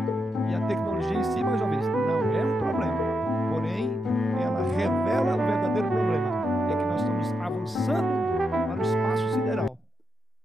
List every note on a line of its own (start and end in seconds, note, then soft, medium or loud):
0.00 0.22 A2 medium
0.08 0.27 A4 medium
0.35 0.79 A2 medium
0.35 0.72 C4 medium
0.61 1.02 E4 medium
0.88 1.32 E2 medium
0.88 1.07 G4 medium
1.00 1.14 G4 medium
1.14 1.33 C4 medium
1.14 1.39 F#4 medium
1.40 2.06 A2 medium
1.40 1.78 G4 medium
1.40 1.83 G4 medium
1.81 1.96 A4 medium
1.94 2.12 C4 medium
1.94 2.23 B4 medium
2.20 2.64 A2 medium
2.20 2.57 G4 medium
2.20 2.63 A4 medium
2.62 2.73 G4 medium
2.72 3.16 E2 medium
2.72 2.91 C4 medium
2.72 3.75 E4 medium
2.99 3.18 A4 medium
3.26 3.91 A2 medium
3.26 3.63 C4 medium
3.79 3.97 G4 medium
4.05 4.49 A2 medium
4.05 4.42 B3 medium
4.32 4.75 C4 medium
4.58 5.01 F#2 medium
4.58 4.76 F#4 medium
4.73 4.86 D4 medium
4.84 5.03 B3 medium
4.84 5.26 E4 medium
5.11 5.76 A2 medium
5.11 5.48 F#4 medium
5.24 5.38 F#4 medium
5.38 5.81 D4 medium
5.64 5.82 B3 medium
5.79 5.89 G4 medium
5.90 6.33 A2 medium
5.90 6.32 F#4 medium
5.90 6.27 F#4 medium
6.30 6.46 E4 medium
6.42 6.86 F#2 medium
6.42 6.61 B3 medium
6.42 7.49 D4 medium
6.70 6.88 A4 medium
6.95 7.60 A2 medium
6.95 7.32 B3 medium
7.49 7.67 F#4 medium
7.74 8.18 A2 medium
7.74 8.12 C4 medium
7.94 8.02 G4 medium
8.01 8.39 F#4 medium
8.27 8.70 E2 medium
8.27 8.46 G4 medium
8.39 8.45 G4 medium
8.52 8.72 C4 medium
8.52 8.64 E4 medium
8.79 9.45 A2 medium
8.79 9.16 G4 medium
8.79 9.55 A4 medium
9.33 9.51 C4 medium
9.59 9.68 A2 medium
9.59 9.68 G4 medium